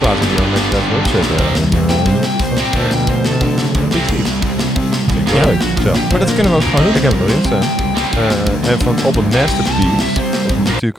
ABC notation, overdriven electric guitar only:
X:1
M:4/4
L:1/8
Q:1/4=178
K:Gmix
V:1 name="Overdriven electric guitar"
z8 | [K:Dm] z3 g c g c g | c g c A4- A- | A z6 B |
G ^F =F G c B G B | _e c B c g g3- | g z6 g- | g a2 e c2 z c |]